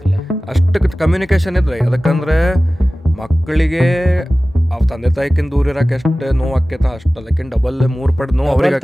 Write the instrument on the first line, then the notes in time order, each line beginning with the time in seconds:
analog synth bass
0.05 G2
0.30 A3
0.55 F2
0.80 C2
1.05 E2
1.30 E2
1.55 C2
1.80 B2
2.05 E3
2.30 C2
2.55 E2
2.80 C2
3.05 E2
3.30 E2
3.55 C2
3.80 C3
4.05 E2
4.30 C2
4.55 E2
4.80 C2
5.05 E2
5.30 E2
5.55 C2
5.80 B2
6.05 E3
6.30 C2
6.55 E2
6.80 C2
7.05 E2
7.30 E2
7.55 C2
7.80 C3
8.05 E2
8.30 C2
8.55 E2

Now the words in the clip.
ಅಷ್ಟಕ್ಕೆ ಕಮ್ಯುನಿಕೇಶನ್ ಇದ್ರೆ ಅದಕ್ಕಂದ್ರೆ ಮಕ್ಕಳಿಗೆ ಅವ್ ತಂದೆ ತಾಯಿಕಿಂದ ದೂರ ಇರಕ್ಕೆ ಎಷ್ಟು ನೋವು ಆಕೇತ ಅಷ್ಟು ಅದಕ್ಕಿಂತ ಡಬಲ್ ಮೂರು ಪಡ್ ನೋವು ಅವ್ರಿಗೆ